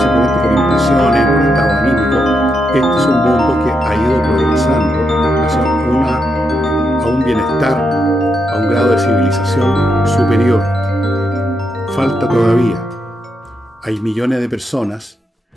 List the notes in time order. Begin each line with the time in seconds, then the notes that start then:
Already playing: C#2
0.00 C4 D#5 C6
0.15 G#5
0.28 D#5 C6
0.42 C4 C5
0.57 F3 G#5 D#6
0.71 C#3 D#4 D#5 F6
0.84 F5
0.99 G#3 F5
1.13 C#4 G#5 G#6
1.26 D#3 G#4 C#5
1.41 C5 F5
1.56 G#5 G#6
1.70 D#5 F6
1.84 C#4 C#5
1.97 G#3 G#4 F6
2.11 C4 D#4 F5 D#6
2.26 C4 D#5 C6
2.40 G#5
2.54 D#5 C6
2.68 C4 C5
2.83 F3 G#5 D#6
2.97 C#3 D#4 D#5 F6
3.11 F5
3.24 D#2 C4 G5
3.39 D#4 A#5
3.53 C5
3.67 D#5 G5
3.81 A#5
3.95 D#5 G6
4.10 D#4 C5
4.24 C4 G4 G6
4.38 D#4 G4 G5 D#6
4.52 C4 D#5
4.67 A#5
4.81 A#5
4.94 A#4
5.08 A#3 A#5 D#6
5.22 D#3 G4 D#5 G6
5.37 G5
5.50 C4 G5
5.65 D#4 A#5
5.79 C5
5.93 D#5 G5
6.08 A#5
6.21 D#5 G6
6.36 D#4 C5
6.50 C4 G4 G6
6.64 D#4 G4 G5 D#6
6.78 C4 D#5
6.92 A#5
7.07 A#5
7.21 A#4
7.35 A#3 A#5 D#6
7.49 D#3 G4 D#5 G6
7.63 G5
7.77 G2 A#3 F5
7.91 D4 G5 G6
8.06 A#4 C5
8.20 C5 F5
8.34 G6
8.48 D5 F6
8.63 D4 C5
8.77 A#3 G4 F6
8.90 F5
9.04 C4 D5
9.33 A#5
9.48 A#4
9.61 G3 G5 D6
9.75 D3 F4 D5 F6
9.90 F5
10.04 A#3 F5
10.18 D4 G5 G6
10.32 A#4 C5
10.46 C5 F5
10.60 G6
10.75 D5 F6
10.89 D4 C5
11.03 A#3 G4 F6
11.18 F5
11.32 C4 D5
11.60 A#5
11.75 A#4
11.88 G3 G5 D6
12.01 D3 F4 D5 F6
12.16 F5
12.30 A#2 F3 F4 C5 C#6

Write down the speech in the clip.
simplemente por impresiones, por estado anímico, este es un mundo que ha ido progresando hacia una, a un bienestar, a un grado de civilización superior. Falta todavía. Hay millones de personas